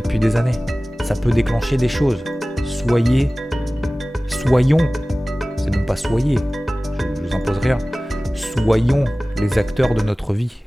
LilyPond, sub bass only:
\new Staff \with { instrumentName = "Sub bass" } { \clef bass \time 4/4 \key e \minor \tempo 4 = 95 e,,8. d,,8 r16 g,,4 e,,8. r8. | g,,8. b,,8 r16 a,,4 g,,8 g,,8 a,,8 | g,,8. b,,8 r16 g,,4 g,,8. r16 e,,8~ | e,,8. e,,8 r16 a,,4 g,,8 e,,8 e,,8 | }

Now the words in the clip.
depuis des années. Ça peut déclencher des choses soyez, soyons, c'est même pas soyez, je, ne vous impose rien, soyons les acteurs de notre vie.